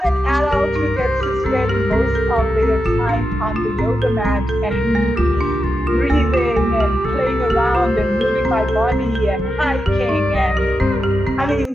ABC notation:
X:1
M:5/4
L:1/8
Q:1/4=128
K:Cdor
V:1 name="Clarinet"
G2 B2 c G A B3 | A3 F6 z | B2 G2 F B A G3 | A3 c6 z |
B2 d2 e B c z3 |]
V:2 name="Marimba"
z C G E2 G C G C A | z C F D2 F C A C A | z B, F D2 F B, F B, G | z C G F2 A C A C A |
z C G E2 G C G C A |]
V:3 name="Upright bass" clef=bass
C,,2 G,,2 C,,2 G,,2 C,,2 | C,,2 A,,,2 C,,2 A,,,2 C,,2 | C,,2 D,,2 C,,2 D,,2 C,,2 | C,,2 C,,2 C,,2 C,,2 C,,2 |
C,,2 G,,2 C,,2 G,,2 C,,2 |]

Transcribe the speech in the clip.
an adult who gets to spend most of their time on the yoga mat and breathing and playing around and moving my body and hiking and I mean